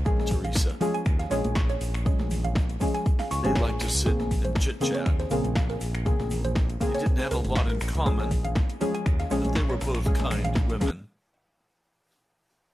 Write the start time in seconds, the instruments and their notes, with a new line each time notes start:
0.05 analog synth bass A#1, synth stab F3 G#3 C#4 G#4, synth arpeggio sound G#4, kick, closed hi-hat, shaker
0.20 snare, high conga, shaker
0.30 kick, closed hi-hat, open hi-hat, low conga, shaker
0.44 synth arpeggio sound F5, closed hi-hat, low conga, shaker
0.55 kick, snare, closed hi-hat, shaker
0.70 closed hi-hat, shaker
0.80 synth stab F3 G#3 C#4 G#4, closed hi-hat, open hi-hat, high conga, low conga, shaker
0.94 synth arpeggio sound G#5, closed hi-hat, shaker
1.06 analog synth bass D#2, finger snap, kick, closed hi-hat, shaker
1.19 synth arpeggio sound F5, snare, closed hi-hat, shaker
1.30 analog synth bass A#1, synth stab F3 G#3 C#4 G#4, synth arpeggio sound C#5, closed hi-hat, open hi-hat, shaker
1.44 analog synth bass A#1, closed hi-hat, high conga, shaker
1.55 synth arpeggio sound C#6, kick, snare, closed hi-hat, shaker
1.69 synth arpeggio sound C#5, snare, closed hi-hat, shaker
1.81 analog synth bass A#1, closed hi-hat, open hi-hat, shaker
1.94 finger snap, closed hi-hat, shaker
2.05 synth stab F3 G#3 C#4 G#4, synth arpeggio sound G#4, kick, closed hi-hat, shaker
2.19 analog synth bass A#1, snare, high conga, shaker
2.30 open hi-hat, low conga, shaker
2.44 synth arpeggio sound F5, closed hi-hat, low conga, shaker
2.55 kick, snare, closed hi-hat, shaker
2.69 closed hi-hat, shaker
2.80 synth stab F3 G#3 C#4 G#4, kick, closed hi-hat, open hi-hat, high conga, low conga, shaker
2.94 synth arpeggio sound G#5, snare, closed hi-hat, shaker
3.06 kick, closed hi-hat, shaker
3.19 synth arpeggio sound F5, snare, open hi-hat, shaker
3.31 analog synth bass C#2, synth arpeggio sound C#6, snare, closed hi-hat, open hi-hat, shaker
3.43 analog synth bass G#1, synth stab F3 G#3 C#4 G#4, closed hi-hat, high conga, shaker
3.55 synth arpeggio sound C#5, finger snap, kick, snare, closed hi-hat, shaker
3.69 analog synth bass A#1, synth arpeggio sound G#5, closed hi-hat, shaker
3.81 analog synth bass A#1, finger snap, snare, closed hi-hat, open hi-hat, shaker
3.94 analog synth bass C#2, closed hi-hat, shaker
4.05 analog synth bass A#1, synth stab C#3 A#3 C4 G#4, synth arpeggio sound G#4, kick, closed hi-hat, shaker
4.20 snare, high conga, shaker
4.31 kick, closed hi-hat, open hi-hat, low conga, shaker
4.45 synth arpeggio sound C5, closed hi-hat, low conga, shaker
4.55 kick, snare, closed hi-hat, shaker
4.70 closed hi-hat, shaker
4.80 synth stab C#3 A#3 C4 G#4, closed hi-hat, open hi-hat, high conga, low conga, shaker
4.95 synth arpeggio sound C#5, closed hi-hat, shaker
5.06 analog synth bass D#2, finger snap, kick, closed hi-hat, shaker
5.20 synth arpeggio sound C5, snare, closed hi-hat, shaker
5.30 analog synth bass A#1, synth stab C#3 A#3 C4 G#4, synth arpeggio sound A#4, closed hi-hat, open hi-hat, shaker
5.44 analog synth bass A#1, closed hi-hat, high conga, shaker
5.55 synth arpeggio sound F5, kick, snare, closed hi-hat, shaker
5.70 synth arpeggio sound A#4, snare, closed hi-hat, shaker
5.81 analog synth bass A#1, closed hi-hat, open hi-hat, shaker
5.94 finger snap, closed hi-hat, shaker
6.05 synth stab C#3 A#3 C4 G#4, synth arpeggio sound G#4, kick, closed hi-hat, shaker
6.20 analog synth bass A#1, snare, high conga, shaker
6.30 open hi-hat, low conga, shaker
6.45 synth arpeggio sound C5, closed hi-hat, low conga, shaker
6.55 kick, snare, closed hi-hat, shaker
6.70 closed hi-hat, shaker
6.80 synth stab C#3 A#3 C4 G#4, kick, closed hi-hat, open hi-hat, high conga, low conga, shaker
6.94 synth arpeggio sound C#5, snare, closed hi-hat, shaker
7.06 kick, closed hi-hat, shaker
7.19 synth arpeggio sound C5, snare, open hi-hat, shaker
7.31 analog synth bass C#2, synth arpeggio sound A#4, snare, closed hi-hat, open hi-hat, shaker
7.44 analog synth bass G#1, closed hi-hat, high conga, shaker
7.55 synth arpeggio sound F5, finger snap, kick, snare, closed hi-hat, shaker
7.69 analog synth bass A#1, synth arpeggio sound A#4, closed hi-hat, shaker
7.81 analog synth bass A#1, finger snap, snare, closed hi-hat, open hi-hat, shaker
7.94 analog synth bass C#2, closed hi-hat, shaker
8.05 analog synth bass A#1, synth stab F3 G#3 C#4 G#4, synth arpeggio sound G#4, kick, closed hi-hat, shaker
8.19 snare, high conga, shaker
8.31 kick, closed hi-hat, open hi-hat, low conga, shaker
8.44 synth arpeggio sound F5, closed hi-hat, low conga, shaker
8.55 kick, snare, closed hi-hat, shaker
8.69 closed hi-hat, shaker
8.81 synth stab F3 G#3 C#4 G#4, closed hi-hat, open hi-hat, high conga, low conga, shaker
8.94 synth arpeggio sound G#5, closed hi-hat, shaker
9.06 analog synth bass D#2, finger snap, kick, closed hi-hat, shaker
9.20 synth arpeggio sound F5, snare, closed hi-hat, shaker
9.30 analog synth bass A#1, synth stab F3 G#3 C#4 G#4, synth arpeggio sound C#5, closed hi-hat, open hi-hat, shaker
9.44 analog synth bass A#1, closed hi-hat, high conga, shaker
9.55 synth arpeggio sound C#6, kick, snare, closed hi-hat, shaker
9.69 synth arpeggio sound C#5, snare, closed hi-hat, shaker
9.81 analog synth bass A#1, snare, closed hi-hat, open hi-hat, shaker
9.95 finger snap, snare, closed hi-hat, shaker
10.05 synth stab F3 G#3 C#4 G#4, synth arpeggio sound G#4, kick, closed hi-hat, shaker
10.19 analog synth bass A#1, snare, closed hi-hat, high conga, shaker
10.31 finger snap, snare, open hi-hat, low conga, shaker
10.44 synth arpeggio sound F5, closed hi-hat, low conga, shaker
10.55 kick, snare, closed hi-hat, shaker
10.69 closed hi-hat, shaker
10.80 synth stab F3 G#3 C#4 G#4, kick, snare, closed hi-hat, open hi-hat, high conga, low conga, shaker
10.88 snare, closed hi-hat